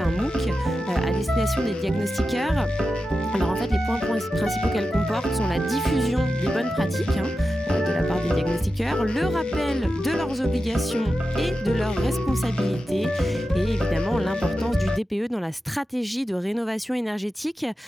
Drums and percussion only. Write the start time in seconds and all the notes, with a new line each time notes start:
0.04 bombo low, low conga, long guiro
0.19 bombo rim
0.35 bombo rim, high conga, short guiro
0.51 short guiro
0.65 low conga, long guiro
0.81 high conga
0.96 bombo low, bombo rim, high conga, low conga, short guiro
1.12 short guiro
1.26 bombo low, long guiro
1.57 bombo rim, high conga, short guiro
1.72 short guiro
1.87 low conga, long guiro
2.18 bombo low, bombo rim, high conga, short guiro
2.33 short guiro
2.49 bombo low, low conga, long guiro
2.79 bombo rim, high conga, short guiro
2.95 short guiro
3.10 low conga, long guiro
3.26 high conga
3.40 bombo low, bombo rim, high conga, short guiro
3.56 short guiro
3.70 bombo low, long guiro
4.01 bombo rim, high conga, short guiro
4.17 short guiro
4.32 low conga, long guiro
4.47 high conga
4.63 bombo low, bombo rim, high conga, short guiro
4.79 short guiro
4.94 bombo low, low conga, long guiro
5.09 bombo rim
5.24 bombo rim, high conga, short guiro
5.40 short guiro
5.55 low conga, long guiro
5.85 bombo low, bombo rim, high conga, low conga, short guiro
6.01 short guiro
6.16 bombo low, low conga, long guiro
6.46 bombo rim, high conga, short guiro
6.62 short guiro
6.77 low conga, long guiro
6.93 high conga
7.08 bombo low, bombo rim, high conga, low conga, short guiro
7.23 short guiro
7.38 bombo low, low conga, long guiro
7.69 bombo rim, high conga, short guiro
7.85 short guiro
7.99 low conga, long guiro
8.15 high conga
8.30 bombo low, bombo rim, high conga, short guiro
8.47 short guiro
8.61 bombo low, long guiro
8.91 bombo rim, high conga, short guiro
9.08 short guiro
9.21 low conga, long guiro
9.36 high conga
9.51 bombo low, bombo rim, high conga, short guiro
9.68 short guiro
9.83 bombo low, long guiro
10.13 bombo rim, high conga, short guiro
10.29 short guiro
10.44 low conga, long guiro
10.59 high conga
10.74 bombo low, bombo rim, high conga, low conga, short guiro
10.90 short guiro
11.05 bombo low, low conga, long guiro
11.20 bombo rim
11.35 bombo rim, high conga, short guiro
11.52 short guiro
11.66 low conga, long guiro
11.97 bombo low, bombo rim, high conga, short guiro
12.12 short guiro
12.28 bombo low, high conga, long guiro
12.43 bombo rim
12.58 bombo rim, high conga, short guiro
12.73 low conga, short guiro
12.89 long guiro
13.04 low conga
13.19 bombo low, bombo rim, low conga, short guiro
13.35 low conga, short guiro
13.49 bombo low, low conga, long guiro
13.80 bombo rim, high conga, short guiro
13.96 short guiro
14.11 low conga, long guiro
14.26 high conga
14.42 bombo low, bombo rim, high conga, low conga, short guiro
14.57 short guiro
14.72 bombo low, low conga, long guiro
14.87 bombo rim